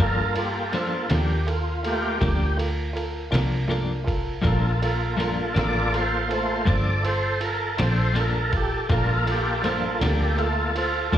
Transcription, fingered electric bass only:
0, 0, Header, 1, 2, 480
1, 0, Start_track
1, 0, Key_signature, -2, "minor"
1, 0, Tempo, 742574
1, 2871, Time_signature, 12, 3, 24, 8
1, 7224, End_track
2, 0, Start_track
2, 0, Title_t, "Fingered electric bass"
2, 0, Program_c, 0, 33
2, 0, Note_on_c, 0, 43, 85
2, 689, Note_off_c, 0, 43, 0
2, 715, Note_on_c, 0, 39, 80
2, 1411, Note_off_c, 0, 39, 0
2, 1433, Note_on_c, 0, 38, 86
2, 2130, Note_off_c, 0, 38, 0
2, 2149, Note_on_c, 0, 36, 92
2, 2848, Note_off_c, 0, 36, 0
2, 2874, Note_on_c, 0, 34, 78
2, 3571, Note_off_c, 0, 34, 0
2, 3594, Note_on_c, 0, 33, 89
2, 4291, Note_off_c, 0, 33, 0
2, 4313, Note_on_c, 0, 31, 91
2, 5011, Note_off_c, 0, 31, 0
2, 5037, Note_on_c, 0, 34, 90
2, 5734, Note_off_c, 0, 34, 0
2, 5753, Note_on_c, 0, 34, 83
2, 6452, Note_off_c, 0, 34, 0
2, 6472, Note_on_c, 0, 38, 88
2, 7172, Note_off_c, 0, 38, 0
2, 7196, Note_on_c, 0, 41, 85
2, 7224, Note_off_c, 0, 41, 0
2, 7224, End_track
0, 0, End_of_file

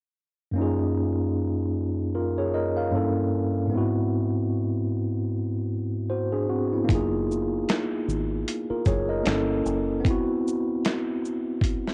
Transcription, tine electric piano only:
0, 0, Header, 1, 2, 480
1, 0, Start_track
1, 0, Key_signature, 6, "major"
1, 0, Tempo, 789474
1, 347, Time_signature, 4, 2, 24, 8
1, 7255, End_track
2, 0, Start_track
2, 0, Title_t, "Tine electric piano"
2, 0, Program_c, 0, 4
2, 313, Note_on_c, 0, 42, 70
2, 325, Note_on_c, 0, 58, 67
2, 339, Note_on_c, 0, 61, 68
2, 351, Note_on_c, 0, 63, 71
2, 363, Note_on_c, 0, 65, 62
2, 375, Note_on_c, 0, 68, 77
2, 460, Control_c, 0, 64, 127
2, 1296, Note_off_c, 0, 65, 0
2, 1302, Note_off_c, 0, 68, 0
2, 1307, Note_on_c, 0, 70, 56
2, 1310, Note_on_c, 0, 65, 50
2, 1439, Note_off_c, 0, 70, 0
2, 1440, Note_off_c, 0, 65, 0
2, 1447, Note_on_c, 0, 73, 59
2, 1450, Note_on_c, 0, 68, 52
2, 1543, Note_off_c, 0, 73, 0
2, 1544, Note_off_c, 0, 68, 0
2, 1545, Note_on_c, 0, 75, 64
2, 1548, Note_on_c, 0, 70, 54
2, 1678, Note_off_c, 0, 75, 0
2, 1680, Note_off_c, 0, 70, 0
2, 1683, Note_on_c, 0, 77, 58
2, 1688, Note_on_c, 0, 70, 50
2, 1746, Note_off_c, 0, 42, 0
2, 1752, Note_off_c, 0, 58, 0
2, 1759, Note_off_c, 0, 61, 0
2, 1765, Note_off_c, 0, 63, 0
2, 1768, Note_on_c, 0, 43, 68
2, 1776, Note_on_c, 0, 58, 65
2, 1783, Note_on_c, 0, 61, 57
2, 1790, Note_on_c, 0, 64, 55
2, 1795, Control_c, 0, 64, 0
2, 1799, Note_on_c, 0, 69, 67
2, 1894, Control_c, 0, 64, 127
2, 1912, Note_off_c, 0, 77, 0
2, 1915, Note_off_c, 0, 70, 0
2, 2233, Note_on_c, 0, 44, 79
2, 2248, Note_on_c, 0, 59, 67
2, 2258, Note_off_c, 0, 43, 0
2, 2262, Note_off_c, 0, 58, 0
2, 2264, Note_on_c, 0, 60, 64
2, 2265, Note_off_c, 0, 61, 0
2, 2269, Note_off_c, 0, 64, 0
2, 2273, Note_off_c, 0, 69, 0
2, 2275, Control_c, 0, 64, 0
2, 2279, Note_on_c, 0, 64, 63
2, 2295, Note_on_c, 0, 66, 77
2, 2369, Control_c, 0, 64, 127
2, 3433, Note_off_c, 0, 59, 0
2, 3441, Note_off_c, 0, 60, 0
2, 3449, Note_off_c, 0, 64, 0
2, 3457, Note_off_c, 0, 66, 0
2, 3708, Note_on_c, 0, 72, 55
2, 3712, Note_on_c, 0, 66, 50
2, 3839, Note_off_c, 0, 72, 0
2, 3841, Note_off_c, 0, 66, 0
2, 3845, Note_on_c, 0, 68, 65
2, 3850, Note_on_c, 0, 62, 50
2, 3942, Note_off_c, 0, 68, 0
2, 3944, Note_off_c, 0, 62, 0
2, 3948, Note_on_c, 0, 66, 66
2, 3952, Note_on_c, 0, 60, 58
2, 4080, Note_off_c, 0, 66, 0
2, 4082, Note_off_c, 0, 60, 0
2, 4091, Note_on_c, 0, 64, 56
2, 4094, Note_on_c, 0, 59, 51
2, 4146, Note_off_c, 0, 44, 0
2, 4161, Note_on_c, 0, 58, 82
2, 4183, Note_on_c, 0, 63, 66
2, 4195, Control_c, 0, 64, 0
2, 4203, Note_on_c, 0, 65, 69
2, 4223, Note_on_c, 0, 68, 79
2, 4292, Control_c, 0, 64, 127
2, 4316, Note_off_c, 0, 64, 0
2, 4318, Note_off_c, 0, 59, 0
2, 5136, Note_off_c, 0, 65, 0
2, 5146, Note_off_c, 0, 68, 0
2, 5290, Note_on_c, 0, 70, 57
2, 5294, Note_on_c, 0, 65, 47
2, 5384, Note_off_c, 0, 70, 0
2, 5387, Note_off_c, 0, 65, 0
2, 5391, Note_on_c, 0, 73, 65
2, 5395, Note_on_c, 0, 68, 58
2, 5521, Note_off_c, 0, 73, 0
2, 5523, Note_off_c, 0, 68, 0
2, 5527, Note_on_c, 0, 75, 62
2, 5532, Note_on_c, 0, 70, 50
2, 5590, Note_off_c, 0, 58, 0
2, 5601, Note_off_c, 0, 63, 0
2, 5613, Note_on_c, 0, 58, 66
2, 5624, Note_on_c, 0, 61, 68
2, 5634, Control_c, 0, 64, 0
2, 5634, Note_on_c, 0, 64, 64
2, 5645, Note_on_c, 0, 69, 77
2, 5744, Control_c, 0, 64, 127
2, 5755, Note_off_c, 0, 75, 0
2, 5757, Note_off_c, 0, 70, 0
2, 6081, Note_on_c, 0, 59, 72
2, 6100, Note_off_c, 0, 58, 0
2, 6102, Note_on_c, 0, 60, 66
2, 6106, Note_off_c, 0, 61, 0
2, 6111, Note_off_c, 0, 64, 0
2, 6116, Note_off_c, 0, 69, 0
2, 6116, Control_c, 0, 64, 0
2, 6123, Note_on_c, 0, 64, 64
2, 6144, Note_on_c, 0, 66, 88
2, 6220, Control_c, 0, 64, 127
2, 7255, Note_off_c, 0, 59, 0
2, 7255, Note_off_c, 0, 60, 0
2, 7255, Note_off_c, 0, 64, 0
2, 7255, Note_off_c, 0, 66, 0
2, 7255, End_track
0, 0, End_of_file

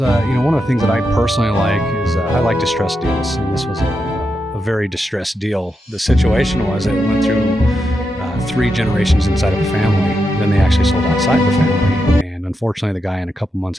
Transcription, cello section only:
0, 0, Header, 1, 2, 480
1, 0, Start_track
1, 0, Tempo, 497512
1, 56, Time_signature, 6, 3, 24, 8
1, 3416, Tempo, 507614
1, 6776, Tempo, 497925
1, 11707, End_track
2, 0, Start_track
2, 0, Title_t, "Cello section"
2, 0, Program_c, 0, 48
2, 58, Note_on_c, 0, 43, 68
2, 135, Note_off_c, 0, 43, 0
2, 299, Note_on_c, 0, 43, 44
2, 376, Note_off_c, 0, 43, 0
2, 537, Note_on_c, 0, 43, 49
2, 614, Note_off_c, 0, 43, 0
2, 779, Note_on_c, 0, 43, 64
2, 857, Note_off_c, 0, 43, 0
2, 1012, Note_on_c, 0, 43, 43
2, 1089, Note_off_c, 0, 43, 0
2, 1494, Note_on_c, 0, 40, 68
2, 1572, Note_off_c, 0, 40, 0
2, 1726, Note_on_c, 0, 40, 46
2, 1803, Note_off_c, 0, 40, 0
2, 1971, Note_on_c, 0, 40, 49
2, 2048, Note_off_c, 0, 40, 0
2, 2211, Note_on_c, 0, 40, 63
2, 2288, Note_off_c, 0, 40, 0
2, 2443, Note_on_c, 0, 40, 45
2, 2520, Note_off_c, 0, 40, 0
2, 2933, Note_on_c, 0, 48, 65
2, 3010, Note_off_c, 0, 48, 0
2, 3174, Note_on_c, 0, 48, 42
2, 3251, Note_off_c, 0, 48, 0
2, 3409, Note_on_c, 0, 48, 44
2, 3485, Note_off_c, 0, 48, 0
2, 3653, Note_on_c, 0, 48, 54
2, 3728, Note_off_c, 0, 48, 0
2, 3893, Note_on_c, 0, 48, 38
2, 3969, Note_off_c, 0, 48, 0
2, 5816, Note_on_c, 0, 54, 70
2, 6501, Note_off_c, 0, 54, 0
2, 6543, Note_on_c, 0, 61, 79
2, 7257, Note_on_c, 0, 59, 67
2, 7260, Note_off_c, 0, 61, 0
2, 7981, Note_off_c, 0, 59, 0
2, 7981, Note_on_c, 0, 54, 72
2, 8692, Note_off_c, 0, 54, 0
2, 8702, Note_on_c, 0, 55, 85
2, 10141, Note_on_c, 0, 59, 96
2, 10147, Note_off_c, 0, 55, 0
2, 11546, Note_off_c, 0, 59, 0
2, 11579, Note_on_c, 0, 62, 105
2, 11707, Note_off_c, 0, 62, 0
2, 11707, End_track
0, 0, End_of_file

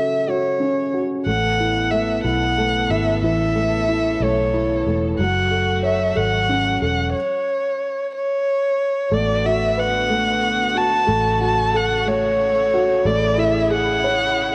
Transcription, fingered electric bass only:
0, 0, Header, 1, 2, 480
1, 0, Start_track
1, 0, Tempo, 654308
1, 927, Time_signature, 6, 3, 24, 8
1, 10669, End_track
2, 0, Start_track
2, 0, Title_t, "Fingered electric bass"
2, 0, Program_c, 0, 33
2, 926, Note_on_c, 0, 33, 73
2, 1617, Note_off_c, 0, 33, 0
2, 1647, Note_on_c, 0, 35, 64
2, 2098, Note_off_c, 0, 35, 0
2, 2123, Note_on_c, 0, 32, 66
2, 2350, Note_off_c, 0, 32, 0
2, 2365, Note_on_c, 0, 33, 71
2, 3056, Note_off_c, 0, 33, 0
2, 3083, Note_on_c, 0, 35, 64
2, 3536, Note_off_c, 0, 35, 0
2, 3568, Note_on_c, 0, 28, 67
2, 3793, Note_off_c, 0, 28, 0
2, 3805, Note_on_c, 0, 30, 73
2, 4497, Note_off_c, 0, 30, 0
2, 4528, Note_on_c, 0, 32, 67
2, 4978, Note_off_c, 0, 32, 0
2, 5004, Note_on_c, 0, 28, 64
2, 5231, Note_off_c, 0, 28, 0
2, 6688, Note_on_c, 0, 33, 80
2, 8100, Note_off_c, 0, 33, 0
2, 8132, Note_on_c, 0, 33, 89
2, 9543, Note_off_c, 0, 33, 0
2, 9574, Note_on_c, 0, 33, 90
2, 10669, Note_off_c, 0, 33, 0
2, 10669, End_track
0, 0, End_of_file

